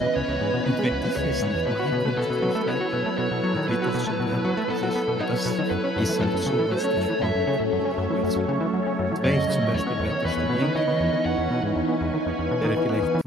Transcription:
0.00 0.07 B2 medium
0.00 1.68 E3 medium
0.00 5.72 E3 medium
0.00 6.73 B3 medium
0.00 3.14 C#4 medium
0.00 6.36 B4 medium
0.00 0.12 D#5 loud
0.00 1.68 G#5 medium
0.00 5.72 F#6 medium
0.16 0.23 C#2 medium
0.16 0.63 C#5 medium
0.28 0.39 C#2 medium
0.41 0.51 G#2 medium
0.54 0.60 B2 loud
0.66 0.73 C#3 medium
0.66 1.16 B4 loud
0.79 0.86 G#3 medium
0.91 1.02 C#2 medium
1.04 1.08 B2 medium
1.16 1.27 C#2 medium
1.16 1.63 C#5 medium
1.29 1.39 C#2 medium
1.42 1.52 G#2 loud
1.54 1.65 E2 medium
1.67 1.74 B2 medium
1.67 9.74 F#3 medium
1.67 2.19 B4 medium
1.79 1.86 F#4 medium
1.92 2.02 B2 loud
1.97 9.74 A4 medium
2.05 2.09 A3 medium
2.17 2.24 B2 medium
2.17 7.32 E4 medium
2.17 2.69 A4 medium
2.30 2.40 B2 medium
2.42 2.53 F#3 loud
2.55 2.62 A3 loud
2.68 2.75 B3 medium
2.68 3.17 C#5 medium
2.81 2.87 F#4 medium
2.93 3.03 B2 medium
3.06 3.10 A3 medium
3.18 3.28 B2 medium
3.18 3.68 C#5 medium
3.31 3.41 B2 medium
3.44 3.54 F#3 loud
3.56 3.66 D#3 medium
3.68 3.76 B2 medium
3.68 4.72 B4 medium
3.82 3.89 F#4 medium
3.94 4.04 B2 loud
4.07 4.11 A3 medium
4.20 4.26 B2 medium
4.32 4.42 B2 medium
4.45 4.55 F#3 loud
4.57 4.64 A3 loud
4.69 4.77 B3 medium
4.69 5.21 A4 medium
4.83 4.89 F#4 medium
4.96 5.02 B3 medium
5.08 5.18 B2 medium
5.20 5.24 D#4 medium
5.20 5.70 C#5 medium
5.33 5.37 B2 medium
5.46 5.52 B2 loud
5.58 5.62 D#3 medium
5.70 5.78 F#2 medium
5.70 13.21 C#4 medium
5.70 6.22 B4 medium
5.70 13.21 C#5 medium
5.83 9.74 A3 medium
5.83 5.90 C#4 medium
5.87 10.95 C#5 medium
5.96 6.06 F#2 loud
6.09 6.13 E3 medium
6.09 10.84 C#4 medium
6.20 6.28 F#2 medium
6.20 6.73 A4 medium
6.34 6.44 F#2 medium
6.46 6.56 C#3 loud
6.59 6.66 E3 loud
6.71 6.78 F#3 medium
6.71 7.24 C#5 medium
6.84 6.91 C#4 medium
6.97 7.07 F#2 medium
7.10 7.14 E3 medium
7.22 7.32 F#2 medium
7.22 7.57 E5 medium
7.35 7.45 F#2 medium
7.47 7.57 C#3 loud
7.60 7.70 A2 medium
7.73 7.79 F#2 medium
7.85 7.92 C#4 medium
7.98 8.08 F#2 loud
8.10 8.14 E3 medium
8.23 8.30 F#2 medium
8.36 8.46 F#2 medium
8.48 8.58 C#3 loud
8.61 8.67 E3 loud
8.74 8.80 F#3 medium
8.87 8.93 C#4 medium
8.99 9.09 F#2 medium
9.12 9.15 E3 medium
9.24 9.34 F#2 medium
9.24 9.76 D#5 medium
9.37 9.47 F#2 medium
9.49 9.59 C#3 loud
9.62 9.72 A2 medium
9.74 9.81 E2 medium
9.74 13.21 E3 medium
9.74 10.25 C#5 medium
9.79 13.21 B3 medium
9.87 9.93 B3 medium
9.87 13.21 D#4 medium
10.00 10.09 E2 loud
10.12 10.16 D#3 medium
10.25 10.31 E2 medium
10.25 10.77 B4 medium
10.37 10.47 E2 medium
10.49 10.60 B2 loud
10.62 10.69 D#3 loud
10.62 13.21 G#5 medium
10.75 10.82 E3 medium
10.75 11.25 D#5 loud
10.88 10.94 B3 medium
11.00 11.10 E2 medium
11.05 13.21 B4 medium
11.13 11.17 D#3 medium
11.25 11.35 E2 medium
11.25 11.61 F#5 loud
11.38 11.48 E2 medium
11.51 11.61 B2 loud
11.63 11.73 G#2 medium
11.76 11.83 E2 medium
11.88 11.95 B3 medium
12.01 12.11 E2 loud
12.14 12.18 D#3 medium
12.26 12.33 E2 medium
12.39 12.49 E2 medium
12.51 12.61 B2 loud
12.64 12.71 D#3 loud
12.77 12.83 E3 medium
12.90 12.96 B3 medium
13.02 13.06 E2 medium
13.15 13.21 E3 loud

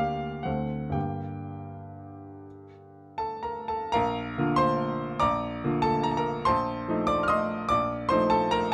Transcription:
0.00 0.44 D2 soft
0.00 0.42 A#3 soft
0.00 0.42 G4 soft
0.00 0.49 D5 medium
0.00 0.45 F5 medium
0.43 0.93 D2 medium
0.43 0.92 C4 soft
0.43 0.92 A4 soft
0.43 0.93 F#5 medium
0.90 3.88 G2 soft
0.90 3.88 D3 soft
0.90 3.89 A#3 soft
0.90 3.90 G4 soft
0.90 3.19 G5 medium
3.18 3.43 A4 medium
3.18 3.45 A5 medium
3.43 3.68 A#4 soft
3.43 3.70 A#5 medium
3.68 3.92 A4 medium
3.68 3.93 A5 medium
3.92 4.36 A#1 medium
3.92 4.54 A#4 medium
3.92 4.53 F5 medium
3.92 4.57 A#5 loud
4.38 5.18 D3 medium
4.38 5.18 A#3 medium
4.38 5.18 F4 medium
4.56 5.17 C5 medium
4.56 5.20 C6 loud
5.20 5.62 A#1 medium
5.20 5.80 D5 medium
5.20 5.80 A#5 medium
5.20 5.83 D6 medium
5.64 6.43 D3 medium
5.64 6.43 A#3 medium
5.64 6.43 F4 medium
5.82 6.03 A4 medium
5.82 6.04 A5 loud
6.03 6.11 A#5 medium
6.11 6.18 A5 medium
6.17 6.44 A#4 medium
6.17 6.46 A#5 medium
6.45 6.87 A#1 medium
6.45 7.04 C5 medium
6.45 7.04 A5 medium
6.45 7.07 C6 loud
6.88 7.67 F3 medium
6.88 7.67 A3 medium
6.88 7.67 D#4 medium
7.07 7.21 D5 medium
7.07 7.22 D6 loud
7.23 7.30 F6 medium
7.28 7.67 D#5 medium
7.28 7.67 C6 medium
7.28 7.69 D#6 loud
7.69 8.10 A#1 medium
7.69 8.08 D5 medium
7.69 8.10 D6 loud
8.09 8.73 F3 medium
8.09 8.73 A3 medium
8.09 8.73 D#4 medium
8.09 8.30 C5 medium
8.09 8.31 C6 loud
8.30 8.51 A4 medium
8.30 8.52 A5 loud
8.51 8.72 A#4 medium
8.51 8.73 A#5 loud

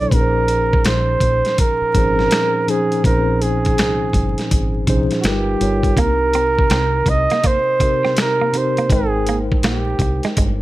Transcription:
0.00 0.13 B2 medium
0.00 0.14 F#3 medium
0.00 0.13 D4 medium
0.00 0.13 E4 medium
0.00 0.14 A4 medium
0.00 0.13 C#5 medium
0.00 0.15 D5 medium
0.11 0.74 A#1 medium
0.11 1.26 A#2 medium
0.11 1.26 F3 medium
0.11 1.27 C#4 medium
0.11 1.27 D#4 medium
0.11 1.27 G#4 medium
0.11 0.88 A#4 medium
0.11 0.21 B4 medium
0.11 kick medium
0.11 closed hi-hat medium
0.21 1.31 C5 medium
0.48 closed hi-hat medium
0.73 kick medium
0.85 1.16 A#1 medium
0.85 1.58 C5 medium
0.85 finger snap medium
0.85 snare medium
0.85 closed hi-hat medium
1.20 1.41 A#1 medium
1.20 kick medium
1.20 closed hi-hat medium
1.45 snare soft
1.45 closed hi-hat soft
1.58 2.71 A#4 medium
1.58 kick medium
1.58 closed hi-hat medium
1.81 muted fingered electric bass stroke soft
1.94 2.26 G#1 medium
1.94 2.56 A#2 medium
1.94 2.56 F3 medium
1.94 2.03 C4 soft
1.94 2.57 D#4 medium
1.94 2.57 G#4 medium
1.94 2.57 C5 medium
1.94 kick medium
1.94 closed hi-hat medium
2.02 2.59 C#4 medium
2.19 snare soft
2.31 finger snap medium
2.31 snare medium
2.31 closed hi-hat medium
2.67 2.98 A#2 medium
2.67 2.98 F3 medium
2.67 2.99 C#4 medium
2.67 2.99 D#4 medium
2.67 3.05 G#4 medium
2.67 2.99 G#4 medium
2.67 3.00 C5 medium
2.67 closed hi-hat medium
2.92 closed hi-hat soft
3.04 3.78 A#1 medium
3.04 4.19 A#2 medium
3.04 4.19 F3 medium
3.04 3.13 C4 soft
3.04 4.20 D#4 medium
3.04 4.20 G#4 medium
3.04 3.43 A#4 medium
3.04 4.21 C5 medium
3.04 kick loud
3.04 closed hi-hat medium
3.12 4.23 C#4 medium
3.42 4.87 G#4 medium
3.42 closed hi-hat medium
3.65 kick medium
3.65 closed hi-hat soft
3.78 4.09 C2 medium
3.78 finger snap medium
3.78 snare medium
3.78 closed hi-hat medium
4.13 4.34 G1 medium
4.13 kick medium
4.13 closed hi-hat soft
4.38 snare soft
4.38 closed hi-hat soft
4.51 4.83 G#1 medium
4.51 kick medium
4.51 closed hi-hat medium
4.87 5.07 C2 medium
4.87 5.23 A#2 medium
4.87 5.24 F3 medium
4.87 5.24 C#4 medium
4.87 5.23 D#4 medium
4.87 5.25 G#4 medium
4.87 5.25 C5 medium
4.87 kick medium
4.87 closed hi-hat medium
5.11 snare soft
5.11 closed hi-hat soft
5.20 5.55 G1 medium
5.20 5.55 G3 medium
5.20 5.55 D#4 medium
5.20 5.27 F#4 medium
5.20 closed hi-hat medium
5.25 5.56 F4 medium
5.25 6.01 G4 medium
5.25 5.56 A#4 medium
5.25 5.56 B4 medium
5.25 finger snap medium
5.25 snare medium
5.60 5.92 G1 medium
5.60 5.90 G3 medium
5.60 5.91 D#4 soft
5.60 5.91 F4 medium
5.60 5.92 A#4 medium
5.60 5.92 C#5 medium
5.60 closed hi-hat medium
5.83 kick medium
5.83 closed hi-hat soft
5.96 6.60 C2 medium
5.96 7.11 C3 medium
5.96 6.11 A#3 medium
5.96 7.12 C4 medium
5.96 6.06 D4 soft
5.96 7.13 G4 medium
5.96 7.11 A#4 medium
5.96 7.13 A#4 medium
5.96 kick loud
5.96 closed hi-hat medium
6.05 7.16 D#4 medium
6.34 6.48 C4 medium
6.34 closed hi-hat medium
6.59 kick medium
6.70 7.02 C2 medium
6.70 6.84 C4 medium
6.70 finger snap medium
6.70 snare medium
6.70 closed hi-hat medium
7.06 7.26 C2 medium
7.06 7.48 D#5 loud
7.06 muted clean electric guitar stroke soft
7.06 kick medium
7.06 closed hi-hat medium
7.30 7.39 A#3 medium
7.30 snare soft
7.30 closed hi-hat soft
7.44 7.57 A#3 medium
7.44 8.18 C5 loud
7.44 kick medium
7.44 closed hi-hat medium
7.79 8.41 C3 medium
7.79 8.41 C4 medium
7.79 8.42 D#4 soft
7.79 8.42 G4 medium
7.79 8.43 A#4 medium
7.79 muted clean electric guitar stroke soft
7.79 kick medium
7.79 closed hi-hat medium
8.05 8.12 C4 medium
8.05 snare soft
8.17 8.59 A#4 medium
8.17 finger snap medium
8.17 snare medium
8.17 closed hi-hat medium
8.41 8.48 A#3 medium
8.53 8.84 C3 medium
8.53 8.84 C4 medium
8.53 8.84 D#4 medium
8.53 8.85 G4 medium
8.53 8.85 A#4 medium
8.53 muted clean electric guitar stroke soft
8.53 closed hi-hat medium
8.57 8.94 C5 medium
8.77 8.85 A#3 medium
8.77 closed hi-hat soft
8.90 9.53 G#1 medium
8.90 10.04 G#3 medium
8.90 9.05 G#3 medium
8.90 10.05 D#4 medium
8.90 9.40 G#4 medium
8.90 10.06 A#4 medium
8.90 10.06 C5 medium
8.90 10.05 G5 medium
8.90 kick loud
8.90 closed hi-hat medium
9.27 9.41 A#3 medium
9.27 closed hi-hat medium
9.52 kick medium
9.63 9.94 A#1 medium
9.63 9.77 A#3 medium
9.63 10.33 G4 medium
9.63 finger snap medium
9.63 snare medium
9.63 closed hi-hat medium
9.99 10.19 C2 medium
9.99 muted clean electric guitar stroke soft
9.99 kick medium
9.99 closed hi-hat soft
10.23 10.32 G#3 medium
10.23 snare soft
10.23 closed hi-hat soft
10.37 10.61 G1 medium
10.37 10.51 G#3 medium
10.37 kick medium
10.37 closed hi-hat medium

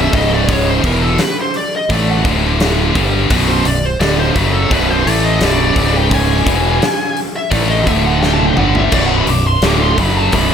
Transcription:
0.00 0.11 B0 loud
0.00 0.13 B1 medium
0.00 0.13 F#2 loud
0.00 0.14 B2 loud
0.00 0.15 E5 medium
0.13 0.80 C#1 loud
0.13 0.84 C#2 medium
0.13 0.84 G#2 loud
0.13 0.84 C#3 loud
0.13 0.31 D#5 medium
0.13 kick loud
0.13 open hi-hat medium
0.34 0.51 D5 medium
0.49 0.69 C#5 medium
0.49 kick loud
0.49 open hi-hat medium
0.69 0.85 C5 medium
0.84 1.17 E1 medium
0.84 1.19 E2 medium
0.84 1.19 B2 loud
0.84 1.19 E3 loud
0.84 1.02 A#4 medium
0.84 kick loud
0.84 open hi-hat medium
1.03 1.20 A4 medium
1.18 1.37 B4 medium
1.18 snare medium
1.18 open hi-hat medium
1.41 1.56 C5 medium
1.54 1.73 D5 medium
1.54 open hi-hat medium
1.76 1.91 D#5 loud
1.90 2.23 A1 medium
1.90 2.23 A2 loud
1.90 2.24 E3 loud
1.90 2.25 A3 loud
1.90 2.08 D5 medium
1.90 kick medium
1.90 open hi-hat medium
2.09 2.19 F#5 loud
2.24 2.91 D1 medium
2.24 2.94 D2 loud
2.24 2.94 A2 medium
2.24 2.94 D3 loud
2.24 kick loud
2.24 open hi-hat medium
2.60 snare loud
2.60 open hi-hat medium
2.94 3.28 G1 loud
2.94 3.29 G2 medium
2.94 3.29 D3 loud
2.94 3.30 G3 loud
2.94 kick loud
2.94 open hi-hat medium
3.30 3.63 B0 medium
3.30 3.64 B1 medium
3.30 3.65 F#2 loud
3.30 3.65 B2 loud
3.30 kick loud
3.30 open hi-hat medium
3.49 3.65 C5 medium
3.65 3.98 B0 medium
3.65 3.94 B1 medium
3.65 3.94 F#2 medium
3.65 3.86 D5 medium
3.65 open hi-hat medium
3.86 4.00 C5 medium
4.00 4.33 D1 loud
4.00 4.35 D2 medium
4.00 4.35 A2 medium
4.00 4.35 D3 medium
4.00 4.18 D5 medium
4.00 snare loud
4.00 open hi-hat medium
4.19 4.36 C5 medium
4.36 4.69 F#1 loud
4.36 4.70 F#2 medium
4.36 4.71 C#3 medium
4.36 4.71 F#3 medium
4.36 4.54 B4 medium
4.36 kick loud
4.36 open hi-hat medium
4.53 4.70 A4 medium
4.71 5.04 B0 loud
4.71 5.05 B1 medium
4.71 5.06 F#2 loud
4.71 5.06 B2 loud
4.71 4.90 B4 medium
4.71 kick loud
4.71 open hi-hat medium
4.90 5.09 C5 medium
5.05 5.39 A1 medium
5.05 5.40 A2 loud
5.05 5.41 E3 medium
5.05 5.41 A3 medium
5.05 5.25 D5 loud
5.05 open hi-hat medium
5.25 5.45 D#5 medium
5.41 5.74 B0 loud
5.41 5.76 B1 loud
5.41 5.76 F#2 medium
5.41 5.76 B2 loud
5.41 5.96 D5 medium
5.41 snare loud
5.41 open hi-hat medium
5.76 6.43 C#1 loud
5.76 6.46 C#2 loud
5.76 6.46 G#2 loud
5.76 6.46 C#3 loud
5.76 kick medium
5.76 open hi-hat medium
5.97 6.14 G5 medium
6.11 7.18 G#5 medium
6.11 kick loud
6.11 open hi-hat medium
6.46 6.79 E1 medium
6.46 6.81 E2 medium
6.46 6.81 B2 medium
6.46 6.82 E3 loud
6.46 kick loud
6.46 open hi-hat medium
6.82 snare loud
6.82 open hi-hat medium
7.17 open hi-hat medium
7.36 7.50 E5 medium
7.50 7.85 A1 medium
7.50 7.86 A2 loud
7.50 7.86 E3 loud
7.50 7.87 A3 loud
7.50 7.69 D5 medium
7.50 kick loud
7.50 open hi-hat medium
7.70 7.86 D#5 medium
7.86 8.53 D1 medium
7.86 8.56 D2 medium
7.86 8.57 A2 loud
7.86 8.56 D3 medium
7.86 8.04 E5 loud
7.86 kick loud
7.86 open hi-hat medium
8.05 8.22 F#5 medium
8.22 8.33 G5 medium
8.22 snare medium
8.33 8.45 A5 loud
8.39 high tom medium
8.47 8.56 G5 medium
8.57 8.90 G1 medium
8.57 8.92 G2 loud
8.57 8.92 D3 loud
8.57 8.92 G3 loud
8.57 8.74 F#5 medium
8.57 mid tom medium
8.75 8.93 E5 medium
8.75 floor tom medium
8.92 9.25 B0 medium
8.92 9.27 B1 loud
8.92 9.27 F#2 loud
8.92 9.28 B2 loud
8.92 9.05 D5 medium
8.92 kick loud
8.92 crash loud
9.05 9.16 F#5 medium
9.17 9.28 B5 medium
9.27 9.60 B0 medium
9.27 9.56 B1 medium
9.27 9.57 F#2 medium
9.27 9.46 D6 loud
9.27 open hi-hat medium
9.47 9.64 C6 medium
9.62 9.95 D1 loud
9.62 9.98 D2 medium
9.62 9.98 A2 medium
9.62 9.98 D3 medium
9.62 9.81 D6 loud
9.62 snare loud
9.62 open hi-hat medium
9.83 9.99 C6 medium
9.98 10.31 F#1 loud
9.98 10.32 F#2 medium
9.98 10.33 C#3 medium
9.98 10.33 F#3 loud
9.98 10.17 B5 loud
9.98 kick loud
9.98 open hi-hat medium
10.17 10.34 A5 loud
10.32 10.54 B0 loud
10.32 10.54 B1 medium
10.32 10.54 F#2 loud
10.32 10.54 B2 medium
10.32 10.51 B5 medium
10.32 kick loud
10.32 open hi-hat medium

